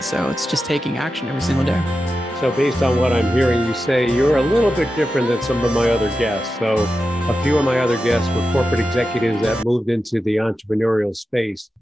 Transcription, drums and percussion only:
1.40 shaker
1.74 shaker
2.07 shaker
2.63 shaker
2.74 shaker
3.08 shaker
3.41 shaker
3.98 shaker
4.08 shaker
4.42 shaker
4.75 shaker
5.32 shaker
5.43 shaker
5.76 shaker
5.99 shaker
6.11 shaker
6.22 shaker
6.66 shaker
6.77 shaker
7.10 shaker
7.43 shaker
7.99 shaker
8.10 shaker
8.44 shaker
8.76 shaker
9.33 shaker
9.43 shaker

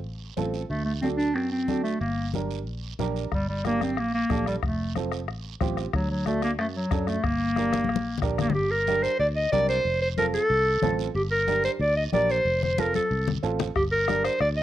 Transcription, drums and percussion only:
0.04 long guiro
0.37 high conga, short guiro
0.54 short guiro
0.71 long guiro
1.03 high conga, short guiro
1.20 short guiro
1.36 long guiro
1.68 high conga, short guiro
1.85 short guiro
2.01 long guiro
2.34 high conga, short guiro
2.51 short guiro
2.67 long guiro
2.99 high conga, short guiro
3.16 short guiro
3.32 bombo low, bombo rim, long guiro
3.65 bombo rim, high conga, short guiro
3.81 bombo rim, high conga, short guiro
3.97 bombo rim, long guiro
4.30 bombo low, bombo rim, high conga, short guiro
4.46 bombo rim, short guiro
4.63 bombo low, bombo rim, long guiro
4.95 bombo rim, high conga, short guiro
5.12 bombo rim, short guiro
5.28 bombo rim, long guiro
5.61 bombo low, bombo rim, high conga, short guiro
5.77 bombo rim, short guiro
5.93 bombo low, bombo rim, long guiro
6.26 bombo rim, high conga, short guiro
6.42 bombo rim, short guiro
6.59 bombo rim, long guiro
6.91 bombo low, bombo rim, high conga, short guiro
7.07 bombo rim, short guiro
7.24 bombo low, bombo rim, long guiro
7.56 bombo rim, high conga, short guiro
7.73 bombo rim, high conga, short guiro
7.84 high conga
7.89 bombo rim, long guiro
7.96 high conga
8.18 low conga
8.22 bombo low, bombo rim, short guiro
8.38 bombo rim, low conga, short guiro
8.50 low conga
8.55 high conga, long guiro
8.87 high conga, short guiro
9.04 short guiro
9.20 high conga, long guiro
9.53 high conga, short guiro
9.69 short guiro
9.85 high conga, long guiro
10.17 high conga, short guiro
10.34 short guiro
10.50 high conga, long guiro
10.82 high conga, low conga, short guiro
10.99 short guiro
11.15 high conga, long guiro
11.48 high conga, short guiro
11.64 short guiro
11.80 high conga, long guiro
12.13 high conga, short guiro
12.30 short guiro
12.46 high conga, long guiro
12.63 low conga
12.78 high conga, short guiro
12.94 high conga, short guiro
13.11 long guiro
13.28 low conga
13.43 short guiro
13.59 low conga, short guiro
13.76 bombo low, bombo rim, high conga, long guiro
14.08 bombo rim, high conga, short guiro
14.24 bombo rim, short guiro
14.40 bombo rim, high conga, long guiro

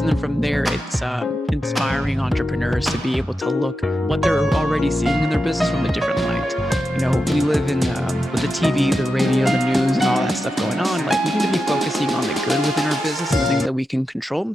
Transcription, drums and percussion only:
0.11 kick
0.66 snare, clap
0.94 kick
1.49 kick
1.76 snare, clap
2.32 kick
2.73 kick
2.87 snare, clap
3.14 kick
4.52 kick, snare
5.07 snare
5.34 kick
5.62 snare
5.89 kick
6.17 snare
6.72 kick, snare, closed hi-hat
6.85 closed hi-hat
6.99 closed hi-hat
7.13 kick, closed hi-hat
7.27 snare, closed hi-hat
7.40 closed hi-hat
7.54 kick, closed hi-hat
7.68 closed hi-hat
7.82 kick, snare, closed hi-hat
7.96 closed hi-hat
8.09 closed hi-hat
8.23 closed hi-hat
8.37 snare, closed hi-hat
8.51 closed hi-hat
8.64 closed hi-hat
8.78 closed hi-hat
8.92 kick, snare, closed hi-hat
9.05 closed hi-hat
9.19 snare, closed hi-hat
9.33 closed hi-hat
9.47 snare, closed hi-hat
9.61 closed hi-hat
9.74 kick, snare, closed hi-hat
9.89 closed hi-hat
10.02 snare, closed hi-hat
10.16 closed hi-hat
10.29 kick, snare, closed hi-hat
10.44 closed hi-hat
10.57 snare, closed hi-hat
10.71 closed hi-hat
10.85 snare, open hi-hat
10.99 closed hi-hat
11.12 kick, snare, closed hi-hat
11.26 snare, closed hi-hat
11.40 snare, closed hi-hat
11.53 kick, snare, closed hi-hat
11.67 snare, closed hi-hat
11.81 snare, closed hi-hat
11.95 kick, snare, closed hi-hat
12.09 snare, closed hi-hat
12.22 snare, closed hi-hat
12.36 snare, closed hi-hat
12.50 snare, closed hi-hat
12.64 snare, closed hi-hat
12.77 snare, closed hi-hat
12.91 snare, closed hi-hat
13.05 open hi-hat
13.19 closed hi-hat
13.32 kick, closed hi-hat, crash
13.46 closed hi-hat
13.60 closed hi-hat

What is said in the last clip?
And then from there, it's um, inspiring entrepreneurs to be able to look what they're already seeing in their business from a different light. You know, we live in um, with the TV, the radio, the news, and all that stuff going on. Like we need to be focusing on the good within our business and the things that we can control.